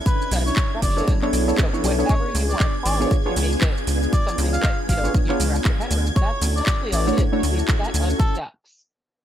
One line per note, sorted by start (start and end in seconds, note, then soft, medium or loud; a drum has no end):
0.00 2.05 C#4 medium
0.00 5.87 D4 medium
0.00 2.05 E4 medium
0.00 8.41 G#6 medium
0.06 5.87 G#4 medium
0.06 0.32 B4 loud
0.06 kick loud
0.06 shaker soft
0.22 shaker soft
0.31 0.51 B1 loud
0.31 open hi-hat loud
0.31 shaker medium
0.46 0.72 C#5 medium
0.46 shaker soft
0.56 kick loud
0.56 clap loud
0.56 shaker soft
0.82 1.02 F#1 medium
0.82 1.08 D5 medium
0.82 kick medium
0.82 open hi-hat loud
0.82 shaker medium
0.97 1.12 B3 medium
0.97 1.12 D4 medium
0.97 1.13 E4 medium
0.97 1.13 A4 medium
0.97 1.13 C#5 loud
0.97 shaker soft
1.08 kick loud
1.08 shaker soft
1.22 1.31 B3 loud
1.22 1.31 D4 medium
1.22 1.31 E4 medium
1.22 1.31 A4 medium
1.22 1.31 C#5 loud
1.22 clap soft
1.33 1.53 B1 medium
1.33 1.44 B3 medium
1.33 1.44 D4 medium
1.33 1.44 E4 medium
1.33 1.45 A4 medium
1.33 1.45 C#5 medium
1.33 open hi-hat loud
1.33 shaker medium
1.48 1.63 B3 medium
1.48 1.63 D4 medium
1.48 1.63 E4 medium
1.48 1.64 A4 medium
1.48 1.64 C#5 loud
1.48 shaker soft
1.58 kick loud
1.58 clap loud
1.58 shaker soft
1.73 1.95 B3 medium
1.73 1.95 D4 medium
1.73 1.95 E4 medium
1.73 1.95 A4 medium
1.73 1.95 C#5 loud
1.73 shaker soft
1.84 2.04 B1 medium
1.84 open hi-hat loud
1.84 shaker medium
1.99 2.07 B3 medium
1.99 2.08 D4 medium
1.99 2.08 E4 medium
1.99 2.08 A4 medium
1.99 2.08 C#5 loud
1.99 shaker soft
2.09 5.87 B3 medium
2.09 5.87 F4 medium
2.09 2.35 C#5 loud
2.09 kick loud
2.09 shaker soft
2.35 2.55 C#2 loud
2.35 open hi-hat loud
2.35 shaker medium
2.50 2.76 D5 medium
2.50 shaker soft
2.60 kick loud
2.60 clap loud
2.60 shaker soft
2.86 3.05 G#1 medium
2.86 3.12 D5 medium
2.86 open hi-hat loud
2.86 shaker medium
3.00 3.16 B3 medium
3.00 3.16 D4 medium
3.00 3.16 F4 medium
3.00 3.16 G#4 medium
3.00 3.16 C#5 loud
3.00 shaker soft
3.11 kick loud
3.11 shaker soft
3.26 3.35 B3 loud
3.26 3.35 D4 medium
3.26 3.35 F4 medium
3.26 3.35 G#4 medium
3.26 3.35 C#5 loud
3.36 3.56 C#2 medium
3.36 open hi-hat loud
3.36 shaker medium
3.52 shaker soft
3.61 kick loud
3.61 clap loud
3.61 shaker soft
3.77 shaker soft
3.87 4.07 C#2 medium
3.87 open hi-hat loud
3.87 shaker medium
4.03 shaker soft
4.13 4.39 D5 loud
4.13 kick loud
4.13 shaker soft
4.28 shaker soft
4.38 4.58 C#2 loud
4.38 open hi-hat loud
4.38 shaker medium
4.53 4.79 F5 loud
4.53 shaker soft
4.63 kick loud
4.63 clap loud
4.63 shaker soft
4.89 5.09 G#1 loud
4.89 5.15 F5 medium
4.89 kick medium
4.89 open hi-hat medium
4.89 shaker medium
5.04 5.19 B3 medium
5.04 5.19 D4 medium
5.04 5.19 F4 medium
5.04 5.19 G#4 medium
5.04 5.20 C#5 loud
5.04 shaker soft
5.14 kick loud
5.14 shaker soft
5.29 5.38 B3 loud
5.29 5.38 D4 medium
5.29 5.38 F4 medium
5.29 5.38 G#4 medium
5.29 5.38 C#5 loud
5.29 clap soft
5.40 5.60 C#2 medium
5.40 open hi-hat loud
5.40 shaker medium
5.55 shaker soft
5.65 kick loud
5.65 clap loud
5.65 shaker soft
5.81 shaker soft
5.91 6.11 D2 medium
5.91 8.41 C#4 medium
5.91 8.41 E4 medium
5.91 8.41 F#4 medium
5.91 8.41 A4 medium
5.91 open hi-hat loud
5.91 shaker medium
6.06 shaker soft
6.16 6.42 C#5 loud
6.16 kick loud
6.16 shaker soft
6.42 6.61 D2 loud
6.42 open hi-hat loud
6.42 shaker medium
6.56 6.82 D5 loud
6.56 shaker soft
6.66 kick loud
6.66 clap loud
6.66 shaker soft
6.92 7.12 A1 medium
6.92 7.18 D5 medium
6.92 open hi-hat medium
6.92 shaker medium
7.07 7.23 A3 medium
7.07 7.23 D4 medium
7.07 7.23 E4 medium
7.07 7.23 F#4 medium
7.07 7.23 C#5 loud
7.07 shaker soft
7.18 kick loud
7.18 shaker soft
7.32 7.41 A3 loud
7.32 7.41 D4 medium
7.32 7.41 E4 medium
7.32 7.42 F#4 medium
7.32 7.42 C#5 loud
7.43 7.63 D2 medium
7.43 open hi-hat medium
7.43 shaker medium
7.59 shaker soft
7.68 kick loud
7.68 clap loud
7.68 shaker soft
7.84 shaker soft
7.94 8.14 D2 medium
7.94 open hi-hat medium
7.94 shaker medium
8.10 shaker soft
8.20 8.41 A4 loud
8.20 kick loud
8.20 shaker soft
8.35 shaker soft